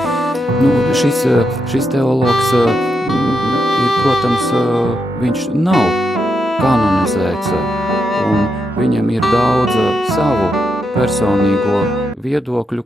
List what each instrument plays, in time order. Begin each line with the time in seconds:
0.04 grand piano E3 B3 C4 D4, tenor saxophone D4
0.34 tenor saxophone B3
0.48 grand piano G1 B2
0.91 grand piano E3 B3 C4 D4
1.35 grand piano G1 B2
1.78 grand piano E3 B3 C4 D4
2.22 grand piano G1 B2, tenor saxophone G4
2.64 grand piano E3 B3 C4 D4, tenor saxophone F#4
3.08 grand piano G1, tenor saxophone G4
3.52 grand piano E3 B3 C4 D4
3.96 grand piano G1
4.40 grand piano E3 B3 C4 D4
4.84 grand piano G1
5.27 grand piano E3 B3 C4 D4
5.71 grand piano G2 B3, tenor saxophone F#4
6.15 grand piano G3 A3 B3 F#4, tenor saxophone E4
6.59 grand piano D2, tenor saxophone D4
7.02 grand piano G3 A3 B3 F#4, tenor saxophone B3
7.33 tenor saxophone G3
7.45 grand piano D2 F#4
7.88 grand piano G3 A3 B3 F#4
8.33 grand piano D2
8.76 grand piano G3 A3 B3 F#4
9.19 grand piano D2, tenor saxophone G4
9.63 grand piano G3 A3 B3 F#4, tenor saxophone F#4
10.09 grand piano D2, tenor saxophone E4
10.52 grand piano G3 A3 B3 F#4, tenor saxophone D4
10.83 tenor saxophone B3
10.95 grand piano D2 F#3
11.39 grand piano G3 A3 B3 F#4
11.82 grand piano D2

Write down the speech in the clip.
Nu, šis, šis teologs ir, protams, viņš nav kanonizēts, un viņam ir daudz savu personīgo viedokļu,